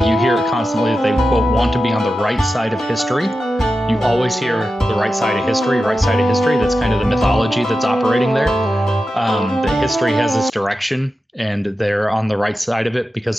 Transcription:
0.00 0.20 E4 medium
0.00 0.35 E4 medium
0.00 0.36 G#4 medium
0.00 0.36 B4 medium
0.00 0.36 E5 medium
0.18 0.39 F4 medium
0.36 0.57 E4 medium
0.36 0.57 G#4 medium
0.36 0.57 B4 medium
0.36 0.57 E5 medium
0.57 0.99 D4 medium
0.57 0.76 G#4 soft
0.57 0.76 B4 soft
0.57 0.76 E5 soft
0.76 0.97 E4 soft
0.76 0.97 G#4 soft
0.76 0.97 B4 soft
0.76 0.96 E5 soft
0.97 1.40 C4 medium
0.97 1.17 G#4 soft
0.97 1.17 B4 soft
0.97 1.16 E5 soft
1.16 1.69 B1 medium
1.16 1.56 E4 medium
1.16 1.57 G#4 medium
1.16 1.57 B4 medium
1.16 1.58 E5 medium
1.39 2.19 B3 medium
1.57 1.97 E4 medium
1.57 1.98 G#4 medium
1.57 1.98 B4 soft
1.57 1.98 E5 medium
1.98 2.19 E4 soft
1.98 2.19 G#4 soft
1.98 2.18 B4 medium
1.98 2.17 E5 medium
2.18 2.38 G#4 soft
2.18 2.38 B4 soft
2.18 2.38 E5 soft
2.38 2.52 F#2 medium
2.38 2.77 D4 medium
2.38 2.78 A4 medium
2.38 2.78 D5 medium
2.38 2.78 F#5 medium
2.71 2.83 E4 medium
2.78 2.99 D4 medium
2.78 3.20 D4 medium
2.78 3.00 A4 medium
2.78 2.99 D5 medium
2.78 2.98 F#5 soft
2.99 3.19 A4 soft
2.99 3.20 D5 soft
2.99 3.19 F#5 soft
3.20 3.44 C4 medium
3.20 3.40 D4 soft
3.20 3.41 A4 soft
3.20 3.40 D5 soft
3.20 3.39 F#5 medium
3.40 3.64 B3 medium
3.40 3.59 A4 soft
3.40 3.60 D5 soft
3.40 3.60 F#5 soft
3.59 4.12 A1 medium
3.59 4.04 A3 medium
3.59 4.00 D4 medium
3.59 4.00 A4 medium
3.59 4.01 D5 medium
3.59 4.01 F#5 medium
4.01 4.41 F#3 medium
4.01 4.40 D4 medium
4.01 4.40 A4 medium
4.01 4.41 D5 medium
4.01 4.41 F#5 medium
4.41 4.64 E3 medium
4.41 4.61 D4 soft
4.41 4.61 A4 medium
4.41 4.60 D5 soft
4.41 4.59 F#5 soft
4.60 5.42 G3 medium
4.60 4.80 A4 soft
4.60 4.80 D5 soft
4.60 4.80 F#5 soft
4.80 4.94 G2 medium
4.80 5.20 E4 medium
4.80 5.21 G4 medium
4.80 5.21 C5 medium
4.80 5.20 E5 medium
5.21 5.59 E4 medium
5.21 5.61 G4 medium
5.21 5.61 C5 medium
5.21 5.60 E5 medium
5.43 5.65 C4 medium
5.61 5.82 B3 medium
5.61 5.81 E4 soft
5.61 5.81 G4 soft
5.61 5.82 C5 soft
5.61 5.81 E5 medium
5.82 6.01 A3 medium
5.82 6.02 G4 soft
5.82 6.02 C5 soft
5.82 6.01 E5 soft
6.01 6.41 G2 medium
6.01 6.79 B3 medium
6.01 6.40 D4 medium
6.01 6.42 G4 medium
6.01 6.41 B4 medium
6.01 6.42 D5 medium
6.41 6.62 D4 medium
6.41 6.63 G4 medium
6.41 6.62 B4 medium
6.41 6.61 D5 medium
6.62 6.80 G1 medium
6.62 6.81 G4 soft
6.62 6.81 B4 soft
6.62 6.82 D5 soft
6.81 7.01 A1 soft
6.81 7.05 G3 medium
6.81 7.02 D4 soft
6.81 7.03 G4 soft
6.81 7.02 B4 soft
6.81 7.02 D5 medium
7.03 7.21 B1 medium
7.03 7.26 B3 medium
7.03 7.20 G4 soft
7.03 7.22 B4 soft
7.03 7.22 D5 soft
7.21 7.37 C2 medium
7.21 7.45 C4 medium
7.21 7.62 E4 medium
7.21 7.63 G4 medium
7.21 7.63 C5 medium
7.21 7.63 E5 medium
7.46 7.63 D4 medium
7.63 7.87 C4 medium
7.63 7.84 E4 soft
7.63 7.85 G4 medium
7.63 7.84 C5 medium
7.63 7.83 E5 medium
7.84 8.27 B3 medium
7.84 8.04 G4 soft
7.84 8.04 C5 soft
7.84 8.04 E5 soft
8.04 8.46 E4 soft
8.04 8.46 G4 medium
8.04 8.46 C5 medium
8.04 8.46 E5 soft
8.26 8.68 A3 medium
8.46 8.98 G2 medium
8.46 8.85 E4 medium
8.46 8.86 G4 medium
8.46 8.86 C5 medium
8.46 8.87 E5 medium
8.67 9.00 G3 medium
8.87 9.07 E4 medium
8.87 9.07 G4 medium
8.87 9.07 C5 medium
8.87 9.06 E5 medium
9.07 9.27 G4 soft
9.07 9.27 C5 soft
9.07 9.27 E5 soft
9.27 9.47 A3 medium
9.27 9.48 E4 medium
9.27 9.48 G4 medium
9.27 9.48 C5 medium
9.27 9.47 E5 medium
9.48 9.66 C4 medium
9.48 9.67 G4 soft
9.48 9.67 C5 soft
9.48 9.67 E5 soft
9.67 9.80 D2 medium
9.67 10.07 D4 medium
9.67 9.87 D4 medium
9.67 10.06 A4 medium
9.67 10.08 D5 medium
9.67 10.08 F#5 medium
9.89 10.11 E4 medium
10.07 10.47 D4 medium
10.07 10.31 D4 medium
10.07 10.47 A4 medium
10.07 10.48 D5 medium
10.07 10.48 F#5 medium
10.30 10.50 C4 loud

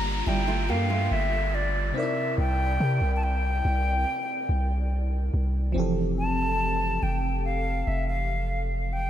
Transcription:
0.00 0.23 G1 loud
0.00 1.90 G3 medium
0.00 1.92 A#3 medium
0.00 1.91 D4 medium
0.00 1.97 F4 medium
0.00 1.92 G4 medium
0.00 0.29 A#5 loud
0.00 downlifter medium
0.26 0.71 G1 loud
0.26 0.47 G3 medium
0.26 0.46 E4 medium
0.26 0.72 G5 medium
0.48 0.68 A3 medium
0.48 0.68 F4 medium
0.69 1.09 G2 medium
0.69 0.89 A#3 medium
0.69 0.89 G4 medium
0.69 1.14 F5 medium
0.90 1.92 A3 medium
0.90 1.91 F4 medium
1.11 1.92 G1 loud
1.11 1.56 E5 medium
1.55 1.98 D5 medium
1.92 5.28 C3 medium
1.92 5.29 C4 medium
1.92 2.02 D#4 soft
1.97 5.31 A#4 medium
1.97 5.31 D5 medium
1.97 2.38 E5 medium
2.02 5.33 E4 medium
2.38 2.78 C2 loud
2.38 3.12 G5 loud
2.80 3.00 C3 loud
3.01 3.62 C2 medium
3.16 3.25 A5 medium
3.23 4.92 G5 medium
3.65 4.05 C2 loud
4.49 5.30 C2 loud
5.34 5.74 C2 loud
5.72 6.99 F1 loud
5.72 9.10 E3 medium
5.72 9.08 F3 medium
5.72 9.09 C4 medium
5.78 9.10 G4 medium
5.78 9.10 A4 medium
6.19 7.04 A5 medium
7.03 7.84 F1 loud
7.03 7.44 G5 medium
7.45 7.89 F5 medium
7.87 9.10 F1 loud
7.87 8.08 E5 medium
8.08 8.94 F5 medium
8.93 9.10 G5 medium

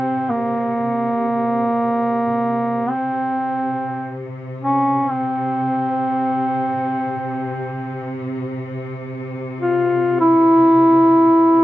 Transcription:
0.00 2.34 C3 soft
0.00 0.31 C4 medium
0.30 2.91 A#3 medium
2.35 11.64 C3 soft
2.89 4.28 C4 medium
4.61 5.11 C#4 medium
5.10 8.20 C4 medium
9.60 10.17 F4 medium
10.20 11.64 E4 medium

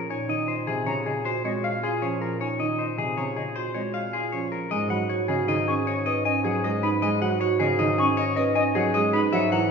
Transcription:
0.09 4.60 A#2 medium
0.09 0.28 D#4 medium
0.09 0.35 C#5 medium
0.09 0.17 G#5 medium
0.29 0.54 D#3 medium
0.29 0.54 D#4 medium
0.29 0.54 D#5 medium
0.48 0.73 C5 medium
0.48 0.56 D#5 medium
0.67 0.93 C3 medium
0.67 0.93 G#4 medium
0.86 1.12 C#3 medium
0.86 1.12 C4 medium
0.86 1.12 C#5 medium
0.86 0.94 A#5 medium
1.06 1.31 G#4 medium
1.06 1.13 D#5 medium
1.25 1.50 F#4 medium
1.25 1.45 C5 medium
1.25 1.33 C6 medium
1.44 1.70 G#3 medium
1.44 1.70 C4 medium
1.44 1.70 C#5 medium
1.44 1.52 D#5 medium
1.64 1.71 F5 medium
1.64 1.89 F5 medium
1.83 2.08 F4 medium
1.83 2.08 G#4 medium
1.83 1.90 C6 medium
2.02 2.27 F3 medium
2.02 2.27 C#4 medium
2.02 2.21 C#5 medium
2.22 2.40 A#4 medium
2.40 2.59 D#4 medium
2.40 2.66 C#5 medium
2.40 2.48 G#5 medium
2.60 2.85 D#3 medium
2.60 2.85 D#4 medium
2.60 2.85 D#5 medium
2.79 2.98 C5 medium
2.79 2.86 D#5 medium
2.98 3.23 C3 medium
2.98 3.23 G#4 medium
3.17 3.43 C#3 medium
3.17 3.43 C4 medium
3.17 3.43 C#5 medium
3.17 3.25 A#5 medium
3.36 3.62 G#4 medium
3.36 3.44 D#5 medium
3.56 3.81 F#4 medium
3.56 3.81 C5 medium
3.56 3.63 C6 medium
3.74 4.00 G#3 medium
3.74 4.00 C4 medium
3.74 4.00 C#5 medium
3.74 3.82 D#5 medium
3.94 4.19 F5 medium
3.94 4.01 F5 medium
4.13 4.39 F4 medium
4.13 4.39 G#4 medium
4.13 4.21 C6 medium
4.32 4.58 F3 medium
4.32 4.58 C#4 medium
4.32 4.58 C#5 soft
4.52 4.77 A#4 medium
4.71 9.22 G#2 medium
4.71 4.96 G#3 medium
4.71 4.90 D#5 medium
4.71 4.79 G#5 medium
4.90 5.16 F#3 medium
4.90 5.09 F#4 medium
4.90 5.16 F#5 medium
4.90 4.98 B5 medium
5.09 5.35 F#4 medium
5.09 5.35 C#5 medium
5.28 5.54 C#3 medium
5.28 5.54 G#4 medium
5.28 5.36 D#5 medium
5.48 5.74 D#3 medium
5.48 5.74 D#4 medium
5.48 5.73 D#5 medium
5.48 5.56 G#5 medium
5.67 5.93 C#4 medium
5.67 5.93 G#4 medium
5.67 5.75 C#6 medium
5.87 6.12 C#5 medium
5.87 5.94 D#5 medium
6.06 6.31 C#4 medium
6.06 6.31 B4 medium
6.06 6.25 D#5 medium
6.06 6.13 D#6 medium
6.25 6.50 C#4 medium
6.25 6.32 D#5 medium
6.25 6.50 G#5 medium
6.44 6.70 F#3 medium
6.44 6.70 G#4 medium
6.44 6.52 F#5 medium
6.64 6.89 G#3 medium
6.64 6.89 G#4 medium
6.64 6.89 D#5 medium
6.64 6.71 D#6 medium
6.83 7.08 D#4 medium
6.83 7.08 B4 medium
6.83 6.90 B5 loud
7.02 7.27 G#3 medium
7.02 7.21 D#5 medium
7.02 7.10 G#5 medium
7.22 7.47 F#3 medium
7.22 7.40 F#4 medium
7.22 7.40 F#5 medium
7.22 7.29 B5 medium
7.41 7.66 F#4 medium
7.41 7.66 C#5 medium
7.60 7.85 C#3 medium
7.60 7.85 G#4 loud
7.60 7.68 D#5 medium
7.79 8.04 D#3 medium
7.79 8.04 D#4 medium
7.79 8.04 D#5 medium
7.79 7.87 G#5 medium
7.98 8.23 C#4 loud
7.98 8.23 G#4 medium
7.98 8.06 C#6 loud
8.17 8.43 C#5 medium
8.17 8.25 D#5 medium
8.36 8.62 C#4 medium
8.36 8.62 B4 medium
8.36 8.62 D#5 medium
8.36 8.44 D#6 medium
8.55 8.81 C#4 loud
8.55 8.63 D#5 loud
8.55 8.81 G#5 medium
8.75 9.00 F#3 loud
8.75 9.00 G#4 loud
8.75 8.83 F#5 medium
8.94 9.20 G#3 medium
8.94 9.20 G#4 medium
8.94 9.19 D#5 medium
8.94 9.02 D#6 medium
9.13 9.39 D#4 loud
9.13 9.39 B4 medium
9.13 9.21 B5 loud
9.33 9.70 G#2 medium
9.33 9.58 F#3 loud
9.33 9.52 E5 loud
9.33 9.40 F#5 loud
9.52 9.70 E3 medium
9.52 9.70 E4 medium
9.52 9.70 F#5 medium
9.52 9.59 A#5 medium

